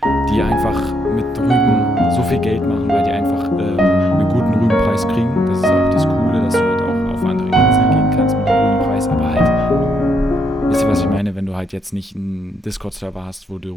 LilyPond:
<<
  \new Staff \with { instrumentName = "Grand piano" } { \time 4/4 \key des \major \tempo 4 = 65 bes''8 aes''4 ges''8 f''4 f''4 | ees''4 des''4 ees''4 bes'4 | ges''4 f''4 ees''4. des''8 | }
  \new Staff \with { instrumentName = "Grand piano" } { \clef bass \time 4/4 \key des \major \tuplet 3/2 { des,8 f8 des'8 aes'8 des'8 aes,8 f,8 aes8 des'8 aes'8 des'8 f8 } | \tuplet 3/2 { ges,8 ees8 bes8 bes'8 bes8 ges8 ges,8 ees8 bes8~ bes8 bes8 ges8 } | \tuplet 3/2 { aes,,8 ees8 c'8 bes'8 c'8 ees,8 bes,,8 des8 des'8 f'8 des'8 f,8 } | }
>>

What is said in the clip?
die einfach mit Rüben so viel Geld machen, weil die einfach ähm, einen guten Rübenpreis kriegen. Das ist auch das Coole, dass du halt auch auf andere Inseln gehen kannst mit dem Rübenpreis, aber halt, wisst ihr, was ich meine, wenn du halt jetzt nicht einen Discord-Server hast, wo du